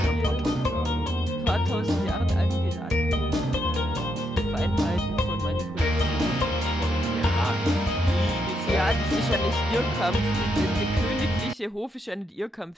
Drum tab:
HH |xxxxxxx|xxxxxxx|xxxxxxx|xxxxxxx|
SD |--o----|--o----|--o--oo|--o----|
BD |oo-o---|o--oo--|oo-o---|o--oo--|

HH |xxxxxxx|xxxxxxx|xxxxxxx|xxxxxxx|
SD |--o----|--o----|--oo---|-ooo---|
BD |oo-o---|o--oo--|oo-o---|o--oo--|